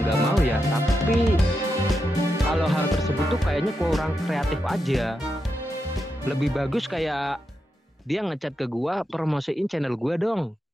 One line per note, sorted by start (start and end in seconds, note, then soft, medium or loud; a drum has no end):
0.00 0.10 D2 loud
0.00 1.35 C3 medium
0.00 1.35 F3 medium
0.00 1.37 C4 medium
0.00 0.34 F4 medium
0.00 0.34 F5 loud
0.12 0.32 D3 loud
0.12 0.29 F3 medium
0.12 0.29 D4 medium
0.12 0.29 A4 loud
0.12 open hi-hat medium
0.25 closed hi-hat soft
0.37 1.37 F4 medium
0.37 1.37 F5 medium
0.37 kick loud
0.37 closed hi-hat medium
0.37 cowbell medium
0.51 0.60 D2 loud
0.63 0.82 D3 loud
0.63 snare soft
0.63 open hi-hat medium
0.63 muted conga soft
0.63 low conga medium
0.75 closed hi-hat soft
0.88 kick loud
0.88 snare medium
0.88 cowbell medium
0.88 high conga medium
1.01 1.11 D2 medium
1.01 high tom medium
1.01 high conga loud
1.14 1.24 D#2 loud
1.14 mid tom medium
1.26 1.36 E2 medium
1.26 floor tom medium
1.26 high conga medium
1.39 1.49 F2 loud
1.39 5.16 D#3 medium
1.39 5.16 A3 medium
1.39 2.11 C4 loud
1.39 5.16 D4 medium
1.39 5.16 G4 medium
1.39 2.11 C5 loud
1.39 kick loud
1.39 crash loud
1.39 cowbell medium
1.39 muted conga medium
1.64 open hi-hat medium
1.64 muted conga soft
1.78 1.87 G2 medium
1.90 kick loud
1.90 snare loud
1.90 closed hi-hat medium
1.90 cowbell medium
1.90 high conga medium
2.04 2.12 F2 loud
2.15 2.34 F3 loud
2.15 2.35 D4 medium
2.15 2.35 D5 medium
2.15 open hi-hat medium
2.15 low conga medium
2.39 2.49 D#3 medium
2.39 2.49 D4 medium
2.39 2.49 A4 loud
2.39 kick loud
2.39 closed hi-hat medium
2.39 cowbell medium
2.39 low conga medium
2.53 2.63 F2 loud
2.53 2.63 C4 medium
2.53 2.63 C5 medium
2.66 2.85 F3 loud
2.66 snare soft
2.66 open hi-hat medium
2.66 muted conga medium
2.78 3.14 D4 medium
2.78 3.14 D5 loud
2.91 3.10 F2 medium
2.91 kick loud
2.91 snare loud
2.91 closed hi-hat medium
2.91 cowbell medium
2.91 high conga medium
3.04 high conga medium
3.17 3.36 E2 loud
3.17 3.33 D#3 medium
3.17 3.33 D4 loud
3.17 3.33 A4 medium
3.17 open hi-hat medium
3.42 3.52 F2 loud
3.42 kick loud
3.42 closed hi-hat medium
3.42 cowbell medium
3.42 muted conga medium
3.66 open hi-hat medium
3.66 muted conga soft
3.81 3.90 D#2 medium
3.92 kick medium
3.92 snare loud
3.92 closed hi-hat medium
3.92 cowbell medium
3.92 high conga medium
4.06 4.15 F2 loud
4.18 4.38 F3 loud
4.18 open hi-hat medium
4.43 4.52 D#3 medium
4.43 4.52 D4 medium
4.43 4.52 A4 loud
4.43 kick loud
4.43 closed hi-hat medium
4.43 cowbell medium
4.57 4.66 F2 medium
4.69 4.88 F3 loud
4.69 open hi-hat medium
4.69 muted conga medium
4.69 low conga medium
4.94 5.04 F3 loud
4.94 kick loud
4.94 snare loud
4.94 closed hi-hat medium
4.94 cowbell medium
4.94 high conga medium
5.08 high conga medium
5.19 5.33 C2 medium
5.19 9.48 C3 medium
5.19 9.47 D#3 medium
5.19 5.36 G3 medium
5.19 7.21 A#3 medium
5.19 5.36 D#4 medium
5.19 5.36 A#4 loud
5.19 open hi-hat medium
5.33 5.42 B1 loud
5.45 5.55 C2 loud
5.45 6.17 C4 loud
5.45 6.17 C5 loud
5.45 kick loud
5.45 closed hi-hat medium
5.45 cowbell medium
5.45 muted conga medium
5.70 open hi-hat medium
5.70 muted conga soft
5.85 5.94 D#2 medium
5.96 kick loud
5.96 snare loud
5.96 closed hi-hat medium
5.96 cowbell medium
5.96 high conga medium
6.10 6.19 C2 medium
6.21 6.41 C3 loud
6.21 6.42 D4 medium
6.21 6.42 D5 loud
6.21 open hi-hat medium
6.21 low conga medium
6.46 6.55 G3 medium
6.46 6.55 D#4 medium
6.46 6.55 A#4 medium
6.46 kick loud
6.46 closed hi-hat medium
6.46 cowbell medium
6.46 low conga medium
6.59 6.70 C2 loud
6.59 6.69 C4 medium
6.59 6.69 C5 medium
6.73 7.00 C3 loud
6.73 open hi-hat medium
6.73 muted conga soft
6.85 7.21 D4 medium
6.85 7.21 D5 medium
6.98 7.17 C2 loud
6.98 kick loud
6.98 snare loud
6.98 closed hi-hat medium
6.98 cowbell medium
6.98 high conga medium
7.11 high conga loud
7.22 7.42 B1 medium
7.22 7.39 G3 medium
7.22 9.49 A3 medium
7.22 7.39 D#4 medium
7.22 7.39 A#4 loud
7.22 open hi-hat medium
7.49 7.58 C2 loud
7.49 kick loud
7.49 closed hi-hat medium
7.49 cowbell medium
7.49 muted conga medium
7.74 open hi-hat medium
7.74 muted conga soft
7.88 7.97 A#1 loud
7.99 kick loud
7.99 snare loud
7.99 closed hi-hat medium
7.99 cowbell medium
7.99 high conga medium
8.13 8.22 C2 medium
8.25 8.44 C3 medium
8.25 open hi-hat medium
8.50 8.58 G3 medium
8.50 8.58 D#4 medium
8.50 8.58 A#4 medium
8.50 kick loud
8.50 closed hi-hat medium
8.50 cowbell medium
8.64 8.73 C2 loud
8.76 8.95 C3 loud
8.76 open hi-hat medium
8.76 muted conga soft
8.76 low conga medium
9.01 9.11 C3 loud
9.01 kick loud
9.01 snare medium
9.01 cowbell medium
9.01 high conga medium
9.14 high tom medium
9.14 high conga medium
9.26 9.36 C2 medium
9.26 9.43 G3 loud
9.26 9.43 D#4 medium
9.26 9.43 A#4 medium
9.26 mid tom medium
9.40 9.49 B1 medium
9.40 floor tom medium